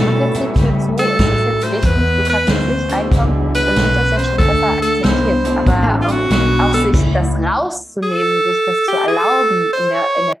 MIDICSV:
0, 0, Header, 1, 7, 480
1, 0, Start_track
1, 0, Tempo, 636943
1, 1390, Time_signature, 4, 2, 24, 8
1, 7782, End_track
2, 0, Start_track
2, 0, Title_t, "Tenor saxophone"
2, 0, Program_c, 0, 66
2, 0, Note_on_c, 0, 69, 97
2, 461, Note_off_c, 0, 69, 0
2, 750, Note_on_c, 0, 69, 95
2, 1233, Note_on_c, 0, 72, 84
2, 1244, Note_off_c, 0, 69, 0
2, 1403, Note_on_c, 0, 71, 96
2, 1414, Note_off_c, 0, 72, 0
2, 1712, Note_off_c, 0, 71, 0
2, 1731, Note_on_c, 0, 71, 89
2, 1889, Note_on_c, 0, 72, 82
2, 1901, Note_off_c, 0, 71, 0
2, 2360, Note_off_c, 0, 72, 0
2, 2681, Note_on_c, 0, 71, 96
2, 3143, Note_on_c, 0, 72, 98
2, 3155, Note_off_c, 0, 71, 0
2, 3299, Note_off_c, 0, 72, 0
2, 3303, Note_on_c, 0, 69, 100
2, 3600, Note_off_c, 0, 69, 0
2, 3636, Note_on_c, 0, 69, 91
2, 3801, Note_on_c, 0, 72, 79
2, 3812, Note_off_c, 0, 69, 0
2, 4275, Note_off_c, 0, 72, 0
2, 4535, Note_on_c, 0, 65, 61
2, 4606, Note_on_c, 0, 66, 79
2, 4618, Note_off_c, 0, 65, 0
2, 4760, Note_off_c, 0, 66, 0
2, 4766, Note_on_c, 0, 66, 90
2, 5052, Note_off_c, 0, 66, 0
2, 5080, Note_on_c, 0, 69, 82
2, 5150, Note_off_c, 0, 69, 0
2, 6049, Note_on_c, 0, 69, 101
2, 6660, Note_off_c, 0, 69, 0
2, 6694, Note_on_c, 0, 67, 94
2, 6837, Note_off_c, 0, 67, 0
2, 6844, Note_on_c, 0, 69, 97
2, 7302, Note_off_c, 0, 69, 0
2, 7334, Note_on_c, 0, 72, 83
2, 7495, Note_on_c, 0, 73, 91
2, 7506, Note_off_c, 0, 72, 0
2, 7782, Note_off_c, 0, 73, 0
2, 7782, End_track
3, 0, Start_track
3, 0, Title_t, "Tonewheel organ"
3, 0, Program_c, 1, 16
3, 0, Note_on_c, 1, 55, 65
3, 0, Note_on_c, 1, 57, 55
3, 0, Note_on_c, 1, 59, 52
3, 0, Note_on_c, 1, 61, 58
3, 0, Note_on_c, 1, 64, 66
3, 680, Note_off_c, 1, 57, 0
3, 681, Note_off_c, 1, 55, 0
3, 683, Note_off_c, 1, 64, 0
3, 685, Note_off_c, 1, 59, 0
3, 685, Note_off_c, 1, 61, 0
3, 2197, Note_on_c, 1, 56, 66
3, 2197, Note_on_c, 1, 62, 63
3, 2198, Note_on_c, 1, 54, 71
3, 2204, Note_on_c, 1, 64, 80
3, 2803, Note_off_c, 1, 54, 0
3, 2803, Note_off_c, 1, 56, 0
3, 2803, Note_off_c, 1, 62, 0
3, 2806, Note_off_c, 1, 64, 0
3, 4111, Note_on_c, 1, 62, 64
3, 4112, Note_on_c, 1, 54, 75
3, 4113, Note_on_c, 1, 57, 67
3, 4114, Note_on_c, 1, 60, 70
3, 4118, Note_on_c, 1, 64, 85
3, 4720, Note_off_c, 1, 54, 0
3, 4720, Note_off_c, 1, 62, 0
3, 4721, Note_off_c, 1, 57, 0
3, 4721, Note_off_c, 1, 60, 0
3, 4723, Note_off_c, 1, 64, 0
3, 7782, End_track
4, 0, Start_track
4, 0, Title_t, "Clean electric guitar"
4, 0, Program_c, 2, 27
4, 0, Note_on_c, 2, 45, 80
4, 0, Note_on_c, 2, 54, 87
4, 233, Note_off_c, 2, 45, 0
4, 236, Note_off_c, 2, 54, 0
4, 267, Note_on_c, 2, 45, 75
4, 272, Note_on_c, 2, 54, 80
4, 415, Note_off_c, 2, 45, 0
4, 417, Note_off_c, 2, 54, 0
4, 431, Note_on_c, 2, 45, 70
4, 434, Note_on_c, 2, 55, 92
4, 878, Note_off_c, 2, 45, 0
4, 880, Note_off_c, 2, 55, 0
4, 903, Note_on_c, 2, 45, 74
4, 906, Note_on_c, 2, 54, 86
4, 1191, Note_off_c, 2, 45, 0
4, 1192, Note_off_c, 2, 54, 0
4, 1224, Note_on_c, 2, 45, 71
4, 1229, Note_on_c, 2, 54, 78
4, 1373, Note_off_c, 2, 45, 0
4, 1376, Note_off_c, 2, 54, 0
4, 1388, Note_on_c, 2, 40, 79
4, 1389, Note_on_c, 2, 47, 86
4, 1836, Note_off_c, 2, 40, 0
4, 1837, Note_off_c, 2, 47, 0
4, 1860, Note_on_c, 2, 40, 77
4, 1863, Note_on_c, 2, 49, 80
4, 2149, Note_off_c, 2, 40, 0
4, 2151, Note_off_c, 2, 49, 0
4, 2174, Note_on_c, 2, 40, 69
4, 2177, Note_on_c, 2, 49, 76
4, 2328, Note_off_c, 2, 40, 0
4, 2330, Note_off_c, 2, 49, 0
4, 2345, Note_on_c, 2, 40, 76
4, 2347, Note_on_c, 2, 50, 88
4, 2794, Note_off_c, 2, 40, 0
4, 2795, Note_off_c, 2, 50, 0
4, 2823, Note_on_c, 2, 40, 76
4, 2829, Note_on_c, 2, 49, 82
4, 3111, Note_off_c, 2, 40, 0
4, 3113, Note_off_c, 2, 49, 0
4, 3145, Note_on_c, 2, 40, 70
4, 3149, Note_on_c, 2, 49, 81
4, 3293, Note_off_c, 2, 40, 0
4, 3295, Note_off_c, 2, 49, 0
4, 3313, Note_on_c, 2, 50, 88
4, 3314, Note_on_c, 2, 57, 91
4, 3759, Note_off_c, 2, 50, 0
4, 3759, Note_off_c, 2, 57, 0
4, 3786, Note_on_c, 2, 50, 79
4, 3787, Note_on_c, 2, 59, 86
4, 4072, Note_off_c, 2, 50, 0
4, 4072, Note_off_c, 2, 59, 0
4, 4103, Note_on_c, 2, 50, 81
4, 4107, Note_on_c, 2, 59, 87
4, 4252, Note_off_c, 2, 50, 0
4, 4254, Note_off_c, 2, 59, 0
4, 4272, Note_on_c, 2, 50, 84
4, 4275, Note_on_c, 2, 60, 95
4, 4718, Note_off_c, 2, 50, 0
4, 4720, Note_off_c, 2, 60, 0
4, 4749, Note_on_c, 2, 50, 84
4, 4752, Note_on_c, 2, 59, 83
4, 5033, Note_off_c, 2, 50, 0
4, 5035, Note_off_c, 2, 59, 0
4, 5073, Note_on_c, 2, 59, 83
4, 5074, Note_on_c, 2, 50, 73
4, 5217, Note_off_c, 2, 50, 0
4, 5217, Note_off_c, 2, 59, 0
4, 5232, Note_on_c, 2, 45, 86
4, 5239, Note_on_c, 2, 52, 86
4, 5645, Note_off_c, 2, 45, 0
4, 5649, Note_off_c, 2, 52, 0
4, 7782, End_track
5, 0, Start_track
5, 0, Title_t, "Fingered electric bass"
5, 0, Program_c, 3, 33
5, 0, Note_on_c, 3, 47, 84
5, 241, Note_off_c, 3, 47, 0
5, 423, Note_on_c, 3, 49, 83
5, 892, Note_off_c, 3, 49, 0
5, 903, Note_on_c, 3, 45, 87
5, 1372, Note_off_c, 3, 45, 0
5, 1379, Note_on_c, 3, 40, 89
5, 1850, Note_off_c, 3, 40, 0
5, 1874, Note_on_c, 3, 38, 91
5, 2338, Note_off_c, 3, 38, 0
5, 2348, Note_on_c, 3, 37, 77
5, 2815, Note_off_c, 3, 37, 0
5, 2838, Note_on_c, 3, 35, 85
5, 3300, Note_off_c, 3, 35, 0
5, 3312, Note_on_c, 3, 38, 83
5, 3777, Note_off_c, 3, 38, 0
5, 3800, Note_on_c, 3, 36, 92
5, 4260, Note_off_c, 3, 36, 0
5, 4269, Note_on_c, 3, 33, 83
5, 4735, Note_off_c, 3, 33, 0
5, 4751, Note_on_c, 3, 35, 89
5, 5216, Note_off_c, 3, 35, 0
5, 5228, Note_on_c, 3, 37, 96
5, 5631, Note_off_c, 3, 37, 0
5, 7782, End_track
6, 0, Start_track
6, 0, Title_t, "Muted fingered electric bass strokes"
6, 263, Note_on_c, 9, 29, 38
6, 339, Note_off_c, 9, 29, 0
6, 7782, End_track
7, 0, Start_track
7, 0, Title_t, "Drums"
7, 260, Note_on_c, 9, 42, 61
7, 335, Note_off_c, 9, 42, 0
7, 421, Note_on_c, 9, 36, 103
7, 421, Note_on_c, 9, 42, 76
7, 430, Note_on_c, 9, 38, 30
7, 496, Note_off_c, 9, 36, 0
7, 497, Note_off_c, 9, 42, 0
7, 505, Note_off_c, 9, 38, 0
7, 734, Note_on_c, 9, 42, 61
7, 810, Note_off_c, 9, 42, 0
7, 896, Note_on_c, 9, 42, 88
7, 899, Note_on_c, 9, 36, 80
7, 904, Note_on_c, 9, 38, 115
7, 971, Note_off_c, 9, 42, 0
7, 975, Note_off_c, 9, 36, 0
7, 979, Note_off_c, 9, 38, 0
7, 1215, Note_on_c, 9, 42, 60
7, 1290, Note_off_c, 9, 42, 0
7, 1374, Note_on_c, 9, 42, 89
7, 1381, Note_on_c, 9, 36, 108
7, 1450, Note_off_c, 9, 42, 0
7, 1457, Note_off_c, 9, 36, 0
7, 1695, Note_on_c, 9, 42, 69
7, 1770, Note_off_c, 9, 42, 0
7, 1861, Note_on_c, 9, 42, 81
7, 1869, Note_on_c, 9, 38, 105
7, 1936, Note_off_c, 9, 42, 0
7, 1944, Note_off_c, 9, 38, 0
7, 2179, Note_on_c, 9, 42, 66
7, 2255, Note_off_c, 9, 42, 0
7, 2348, Note_on_c, 9, 36, 102
7, 2350, Note_on_c, 9, 42, 84
7, 2358, Note_on_c, 9, 38, 32
7, 2423, Note_off_c, 9, 36, 0
7, 2425, Note_off_c, 9, 42, 0
7, 2434, Note_off_c, 9, 38, 0
7, 2671, Note_on_c, 9, 42, 67
7, 2746, Note_off_c, 9, 42, 0
7, 2835, Note_on_c, 9, 42, 88
7, 2843, Note_on_c, 9, 38, 115
7, 2910, Note_off_c, 9, 42, 0
7, 2918, Note_off_c, 9, 38, 0
7, 3154, Note_on_c, 9, 42, 61
7, 3230, Note_off_c, 9, 42, 0
7, 3313, Note_on_c, 9, 36, 113
7, 3318, Note_on_c, 9, 42, 84
7, 3388, Note_off_c, 9, 36, 0
7, 3393, Note_off_c, 9, 42, 0
7, 3633, Note_on_c, 9, 42, 62
7, 3709, Note_off_c, 9, 42, 0
7, 3795, Note_on_c, 9, 42, 74
7, 3803, Note_on_c, 9, 38, 107
7, 3870, Note_off_c, 9, 42, 0
7, 3878, Note_off_c, 9, 38, 0
7, 4105, Note_on_c, 9, 42, 59
7, 4180, Note_off_c, 9, 42, 0
7, 4269, Note_on_c, 9, 36, 112
7, 4269, Note_on_c, 9, 42, 76
7, 4344, Note_off_c, 9, 42, 0
7, 4345, Note_off_c, 9, 36, 0
7, 4585, Note_on_c, 9, 42, 56
7, 4660, Note_off_c, 9, 42, 0
7, 4751, Note_on_c, 9, 42, 84
7, 4760, Note_on_c, 9, 38, 110
7, 4827, Note_off_c, 9, 42, 0
7, 4835, Note_off_c, 9, 38, 0
7, 5069, Note_on_c, 9, 42, 59
7, 5077, Note_on_c, 9, 38, 30
7, 5144, Note_off_c, 9, 42, 0
7, 5152, Note_off_c, 9, 38, 0
7, 5228, Note_on_c, 9, 36, 116
7, 5230, Note_on_c, 9, 42, 89
7, 5230, Note_on_c, 9, 49, 81
7, 5304, Note_off_c, 9, 36, 0
7, 5305, Note_off_c, 9, 42, 0
7, 5305, Note_off_c, 9, 49, 0
7, 7782, End_track
0, 0, End_of_file